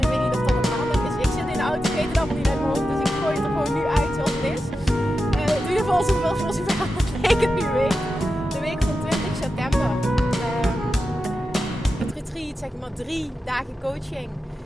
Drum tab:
HH |x-x-x-x-x-x-x-x-|x-x-x-x-x-x-x-x-|x-x-x-x-x-x-x-x-|x-x-x-x-x-x-x-x-|
SD |----o-------o---|----o-------o---|----o-------o---|----o-------o---|
BD |o--o--o-o-----o-|o---------o-----|o--o----o-----o-|o---------o-----|

HH |x-x-x-x-x-x-x-x-|
SD |----o-------o---|
BD |o--o--o-o-----o-|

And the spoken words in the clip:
Ik weet niet of dat een maandag is. Ik zit in de auto, ik weet het allemaal niet uit mijn hoofd. Dus ik gooi het er gewoon nu uit zoals het is. Uh, in ieder geval zoveel voor zover dat ik het nu weet. De week van 20 september. Um, het retreat, zeg maar drie dagen coaching.